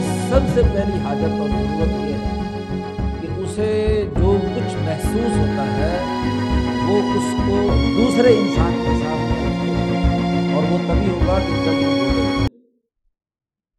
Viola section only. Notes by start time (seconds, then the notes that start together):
Already playing: G#4
0.05 D#4
0.18 D#4
0.33 D#4
0.48 D#4
0.62 F#4 G#4
0.78 F#4
0.92 F#4
1.07 F#4
1.23 F#4
1.52 F#4
1.66 F#4
1.80 F#4
1.95 F#4
2.11 F#4
2.25 F#4
2.40 F#4
2.55 F#4
2.70 F#4
2.85 F#4
2.98 F#4
3.14 F#4
3.27 F#4
3.43 F#4
3.58 F#4
3.72 F#4
3.85 F#4
4.01 F#4
4.16 D#4 F#4
4.31 D#4
4.45 D#4
4.60 D#4
4.75 D#4
5.04 D#4
5.19 D#4
5.33 D#4
5.49 D#4
5.63 D#4
5.77 D#4
5.92 D#4
6.06 D#4
6.22 D#4
6.37 D#4
6.52 D#4
6.66 D#4
6.81 D#4
6.94 D#4
7.09 D#4
7.23 D#4
7.38 D#4
7.55 D#4
7.68 C#4 F4
7.84 C#4
7.99 C#4
8.14 C#4
8.29 C#4
8.58 C#4
8.72 C#4
8.86 C#4
9.00 C#4
9.15 C#4
9.29 C#4
9.45 C#4
9.59 C#4
9.74 C#4
9.89 C#4
10.04 C#4
10.18 C#4
10.32 C#4
10.47 C#4
10.63 C#4
10.78 C#4
10.92 C#4
11.07 C#4
11.20 D#4 F#4
11.36 D#4
11.51 D#4
11.66 D#4
11.81 D#4
12.10 D#4
12.25 D#4
12.39 D#4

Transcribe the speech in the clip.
سب سے پہلی حاجت اور ضرورت یہ ہے کہ اسے جو کچھ محسوس ہوتا ہے، وہ اس کو دوسرے انسان کے سامنے رکھے۔ اور وہ تبھی ہوگا کہ جب وہ بولے۔